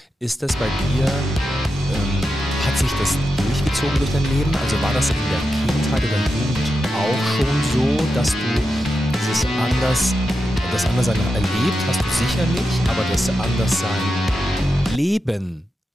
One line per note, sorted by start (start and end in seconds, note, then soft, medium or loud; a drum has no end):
0.49 0.77 F#1 medium
0.49 0.78 F#2 medium
0.49 0.78 C#3 medium
0.49 0.79 F#3 loud
0.49 kick loud
0.49 crash medium
0.79 1.06 F#1 medium
0.79 1.03 F#2 medium
0.79 1.03 C#3 medium
0.79 crash medium
1.07 1.35 F#1 medium
1.07 1.32 F#2 medium
1.07 1.32 C#3 medium
1.07 snare loud
1.07 crash medium
1.36 1.63 C2 loud
1.36 1.65 C3 loud
1.36 1.66 G3 loud
1.36 1.65 C4 loud
1.36 kick loud
1.36 crash medium
1.65 1.92 F#1 medium
1.65 1.89 F#2 medium
1.65 1.90 C#3 medium
1.65 kick medium
1.65 crash medium
1.94 2.21 F#1 medium
1.94 2.18 F#2 medium
1.94 2.18 C#3 medium
1.94 crash medium
2.22 2.77 C#2 medium
2.22 2.80 C#3 loud
2.22 2.81 G#3 loud
2.22 2.81 C#4 loud
2.22 snare loud
2.22 crash medium
2.51 crash medium
2.80 3.08 F#1 medium
2.80 3.09 F#2 medium
2.80 3.09 C#3 medium
2.80 3.10 F#3 loud
2.80 kick loud
2.80 crash medium
3.09 3.37 F#1 medium
3.09 3.33 F#2 medium
3.09 3.33 C#3 medium
3.09 crash medium
3.38 3.65 F#1 medium
3.38 3.62 F#2 medium
3.38 3.62 C#3 medium
3.38 snare loud
3.38 crash medium
3.67 3.94 C2 loud
3.67 3.96 C3 medium
3.67 3.96 G3 loud
3.67 3.96 C4 loud
3.67 kick loud
3.67 crash medium
3.96 4.23 F#1 medium
3.96 4.19 F#2 medium
3.96 4.19 C#3 medium
3.96 kick medium
3.96 crash medium
4.24 4.52 F#1 medium
4.24 4.48 F#2 medium
4.24 4.48 C#3 medium
4.24 crash medium
4.53 5.08 C#2 medium
4.53 5.10 C#3 loud
4.53 5.11 G#3 loud
4.53 5.11 C#4 loud
4.53 snare loud
4.53 crash medium
4.83 crash medium
5.11 5.38 D2 medium
5.11 5.39 D3 medium
5.11 5.40 A3 loud
5.11 5.40 D4 loud
5.11 kick loud
5.11 crash medium
5.40 5.68 D2 medium
5.40 5.63 D3 medium
5.40 5.64 A3 medium
5.40 crash medium
5.68 5.96 D2 medium
5.68 5.92 D3 medium
5.68 5.92 A3 medium
5.68 snare loud
5.68 crash medium
5.96 6.25 G#2 medium
5.96 6.25 G#3 medium
5.96 6.26 D#4 loud
5.96 6.26 G#4 loud
5.96 kick loud
5.96 crash medium
6.26 6.53 D2 medium
6.26 6.50 D3 medium
6.26 6.50 A3 medium
6.26 kick medium
6.26 crash medium
6.55 6.82 D2 medium
6.55 6.79 D3 medium
6.55 6.79 A3 medium
6.55 crash medium
6.84 7.38 A2 medium
6.84 7.41 A3 medium
6.84 7.41 E4 loud
6.84 7.41 A4 loud
6.84 snare loud
6.84 crash medium
7.13 crash medium
7.41 7.68 D2 medium
7.41 7.70 D3 loud
7.41 7.70 A3 loud
7.41 7.70 D4 loud
7.41 kick loud
7.41 crash medium
7.70 7.97 D2 medium
7.70 7.94 D3 medium
7.70 7.94 A3 medium
7.70 crash medium
7.99 8.26 D2 medium
7.99 8.23 D3 medium
7.99 8.23 A3 medium
7.99 snare loud
7.99 crash medium
8.27 8.55 G#2 medium
8.27 8.56 G#3 medium
8.27 8.56 D#4 medium
8.27 8.56 G#4 loud
8.27 kick loud
8.27 crash medium
8.56 8.83 D2 medium
8.56 8.80 D3 medium
8.56 8.80 A3 medium
8.56 kick medium
8.56 crash medium
8.85 9.12 D2 medium
8.85 9.08 D3 medium
8.85 9.09 A3 medium
8.85 crash medium
9.14 9.41 A2 medium
9.14 9.42 A3 medium
9.14 9.42 E4 loud
9.14 9.42 A4 loud
9.14 snare loud
9.14 crash medium
9.42 9.69 B2 loud
9.42 9.70 B3 medium
9.42 9.71 F#4 loud
9.42 9.71 B4 loud
9.42 kick loud
9.42 crash medium
9.71 9.98 B1 medium
9.71 9.99 B2 medium
9.71 9.99 F#3 loud
9.71 10.00 B3 loud
9.71 kick loud
9.71 crash medium
10.00 10.27 B1 medium
10.00 10.23 B2 medium
10.00 10.23 F#3 medium
10.00 crash medium
10.28 10.56 B1 medium
10.28 10.51 B2 medium
10.28 10.51 F#3 medium
10.28 snare loud
10.28 crash medium
10.56 10.84 F2 loud
10.56 10.85 F3 medium
10.56 10.85 C4 loud
10.56 10.85 F4 loud
10.56 kick loud
10.56 crash medium
10.86 11.13 B1 medium
10.86 11.09 B2 medium
10.86 11.09 F#3 medium
10.86 kick medium
10.86 crash medium
11.14 11.41 B1 medium
11.14 11.38 B2 medium
11.14 11.38 F#3 medium
11.14 crash medium
11.42 11.96 F#2 medium
11.42 12.00 F#3 medium
11.42 12.00 C#4 medium
11.42 12.00 F#4 loud
11.42 snare loud
11.42 crash medium
11.72 crash medium
12.00 12.27 B1 medium
12.00 12.29 B2 loud
12.00 12.29 F#3 loud
12.00 12.29 B3 loud
12.00 kick loud
12.00 crash medium
12.28 12.55 B1 medium
12.28 12.52 B2 medium
12.28 12.53 F#3 medium
12.28 crash medium
12.57 12.84 B1 medium
12.57 12.81 B2 medium
12.57 12.81 F#3 medium
12.57 snare loud
12.57 crash medium
12.86 13.13 F2 loud
12.86 13.14 F3 loud
12.86 13.14 C4 medium
12.86 13.14 F4 loud
12.86 kick loud
12.86 crash medium
13.14 13.41 B1 medium
13.14 13.37 B2 medium
13.14 13.37 F#3 medium
13.14 kick loud
13.14 crash medium
13.43 13.69 B1 medium
13.43 13.66 B2 medium
13.43 13.66 F#3 medium
13.43 crash medium
13.72 14.25 F#2 loud
13.72 14.28 F#3 loud
13.72 14.28 C#4 loud
13.72 14.28 F#4 loud
13.72 snare loud
13.72 crash medium
14.00 crash medium
14.28 14.55 F#1 medium
14.28 14.56 F#2 medium
14.28 14.57 C#3 loud
14.28 14.57 F#3 loud
14.28 kick loud
14.28 crash medium
14.57 14.84 F#1 medium
14.57 14.81 F#2 medium
14.57 14.81 C#3 medium
14.57 crash medium
14.85 14.96 F#1 medium
14.85 14.96 F#2 medium
14.85 14.96 C#3 medium
14.85 snare loud
14.85 crash medium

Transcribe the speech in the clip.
Ist das bei dir, ähm, hat sich das durchgezogen durch dein Leben? Also war das in der Kindheit oder Jugend auch schon so, dass du dieses Anders, das Anderssein erlebt hast du sicherlich, aber das Anderssein leben